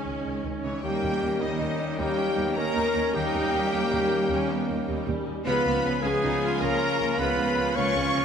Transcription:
Already playing: harp C#3 G#3 C#4 D#4, trombone section D#3 C#4, cello section G#3, cor anglais C#4, viola section C#4, french horn section G#4, trumpet G#4, clarinet C#5, flute D#5, violin section G#5
0.05 double bass section C#2, harp C#5
0.24 double bass section C#2, harp D#4
0.44 double bass section C#2, harp C#4
0.63 double bass section C#2, cello section C#3, cor anglais E3, trumpet C#4, french horn section C#4, harp D#4, violin section C#5
0.82 double bass section D#2, trombone section D#3 C#4, harp D#3, cello section G3, viola section A#3, cor anglais A#3, french horn section G4, trumpet G4, clarinet C#5, flute D#5, violin section G5
1.02 double bass section D#2, harp D#4
1.22 double bass section D#2, harp A#4
1.40 double bass section D#2, cello section D#3, trombone section D#3 C#4, cor anglais G3, trumpet D#4, french horn section D#4, harp D#4, violin section D#5
1.60 double bass section D#2, harp C#4
1.80 harp D#4
1.98 double bass section D#2, trombone section D#3 C#4, cello section G3, harp A#3, cor anglais A#3, viola section D#4, french horn section G4, trumpet G4, violin section G5
2.18 viola section C#4, harp D#4
2.37 double bass section D#2, viola section B3, harp A#4
2.56 double bass section D#2, trombone section D#3 C#4, cello section A#3, viola section A#3, cor anglais C#4, harp D#4, french horn section A#4, trumpet A#4, violin section A#5
2.76 double bass section D#2, viola section D#4
2.95 double bass section D#2, viola section C#4, harp D#4
3.13 double bass section D#2, trombone section D#3 C#4, harp D#3, cello section G3, cor anglais A#3, viola section D#4, french horn section G4, trumpet G4, violin section G5
3.34 double bass section D#2, harp C#4
3.53 double bass section D#2, harp A#4
3.72 double bass section D#2, viola section A#3, harp D#4
3.92 double bass section D#2, harp C#4
4.11 harp D#4
4.30 double bass section D#2, harp A#3, viola section C#4
4.50 viola section B3, harp D#4
4.69 double bass section D#2, viola section A#3, harp A#4
4.88 double bass section D#2, viola section G3, harp D#4
5.07 double bass section D#2, harp C#4
5.26 double bass section D#2, harp D#4
5.44 double bass section C#2, harp C#3, trombone section F3 C#4, viola section G#3, cello section B3, cor anglais F4, trumpet B4, french horn section B4, clarinet C#5, flute F5, violin section B5
5.65 double bass section C#2, viola section A#3
5.84 double bass section C#2, viola section B3, harp C#5
6.02 double bass section C#2, trombone section F3 C#4, cello section G#3, cor anglais B3, viola section C#4, harp F4, trumpet G#4, french horn section G#4, violin section G#5
6.22 double bass section C#2, harp C#4, viola section D#4
6.42 viola section F4
6.60 double bass section C#2, harp G#3, cello section A#3, cor anglais C#4, french horn section A#4, trumpet A#4, violin section A#5
6.80 harp F4
6.99 double bass section C#2, harp C#5
7.17 double bass section C#2, trombone section F3 C#4, viola section G#3, cello section B3, harp F4, cor anglais F4, french horn section B4, trumpet B4, violin section B5
7.38 double bass section C#2, harp C#4
7.57 double bass section C#2
7.75 double bass section C#2, harp C#3, trombone section F3 C#4, viola section A#3, cello section C#4, cor anglais F4, trumpet C#5, french horn section C#5, violin section C#6
7.96 double bass section C#2, viola section G#3, harp C#4
8.14 double bass section C#2, viola section A#3, harp C#5

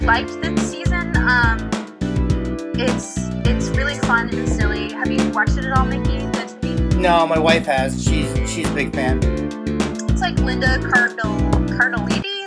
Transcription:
0.00 slap bass D2, analog polysynth A3 D4 F4 C5
0.14 closed hi-hat
0.28 closed hi-hat
0.43 slap bass D2, closed hi-hat
0.57 snare, clap, closed hi-hat
0.72 closed hi-hat
0.85 slap bass A1, kick, closed hi-hat
1.01 closed hi-hat
1.14 slap bass B1, analog polysynth A3 D#4 F#4 B4, kick, closed hi-hat
1.30 closed hi-hat
1.43 slap bass A1, kick, closed hi-hat
1.59 closed hi-hat
1.72 snare, clap, closed hi-hat
1.87 closed hi-hat
2.01 slap bass B1, analog polysynth G3 D4 E4 B4, open hi-hat
2.16 kick, closed hi-hat
2.30 slap bass B1, kick, closed hi-hat
2.45 closed hi-hat
2.59 closed hi-hat
2.74 slap bass B1, closed hi-hat
2.88 analog polysynth B5, snare, clap, closed hi-hat
3.03 analog polysynth G5, closed hi-hat
3.16 slap bass B1, analog polysynth E5, closed hi-hat
3.31 analog polysynth D5, closed hi-hat
3.45 slap bass A1, analog polysynth A3 C4 G4 B4, kick, closed hi-hat
3.61 slap bass A1, closed hi-hat
3.74 slap bass A2, kick, closed hi-hat
3.89 closed hi-hat
4.03 slap bass A1, snare, clap, closed hi-hat
4.18 closed hi-hat
4.31 slap bass D#2, analog polysynth A3 C4 G4 B4, open hi-hat
4.47 kick, closed hi-hat
4.60 slap bass D2, analog polysynth A3 D4 F4 C5, kick, closed hi-hat
4.76 closed hi-hat
4.89 closed hi-hat
5.05 slap bass D2, closed hi-hat
5.18 snare, clap, closed hi-hat
5.33 closed hi-hat
5.47 slap bass A1, kick, closed hi-hat
5.62 closed hi-hat
5.76 slap bass B1, analog polysynth A3 D#4 F#4 B4, kick, closed hi-hat
5.91 closed hi-hat
6.05 slap bass A1, kick, closed hi-hat
6.20 closed hi-hat
6.34 snare, clap, closed hi-hat
6.48 closed hi-hat
6.62 slap bass B1, analog polysynth G3 D4 E4 B4, open hi-hat
6.77 kick, closed hi-hat
6.91 slap bass B1, kick, closed hi-hat
7.06 closed hi-hat
7.20 closed hi-hat
7.35 slap bass B1, closed hi-hat
7.49 snare, clap, closed hi-hat
7.64 closed hi-hat
7.78 slap bass B1, closed hi-hat
7.93 closed hi-hat
8.06 slap bass A1, analog polysynth A3 C4 G4 B4, kick, closed hi-hat
8.22 slap bass A1, closed hi-hat
8.35 slap bass A2, kick, closed hi-hat
8.51 closed hi-hat
8.64 slap bass A1, snare, clap, closed hi-hat
8.79 closed hi-hat
8.93 slap bass D#2, analog polysynth A3 C4 G4 B4, open hi-hat
9.08 kick, closed hi-hat
9.21 slap bass D2, analog polysynth A3 D4 F4 C5, kick, closed hi-hat
9.37 closed hi-hat
9.51 closed hi-hat
9.66 slap bass D2, closed hi-hat
9.80 snare, clap, closed hi-hat
9.95 closed hi-hat
10.08 slap bass A1, kick, closed hi-hat
10.24 closed hi-hat
10.37 slap bass B1, analog polysynth A3 D#4 F#4 B4, kick, closed hi-hat
10.53 closed hi-hat
10.66 slap bass A1, kick, closed hi-hat
10.82 closed hi-hat
10.95 snare, clap, closed hi-hat
11.10 closed hi-hat
11.24 slap bass B1, analog polysynth G3 D4 E4 B4, open hi-hat
11.39 kick, closed hi-hat
11.53 slap bass B1, kick, closed hi-hat
11.68 closed hi-hat
11.81 closed hi-hat
11.97 slap bass B1, closed hi-hat
12.10 snare, clap, closed hi-hat

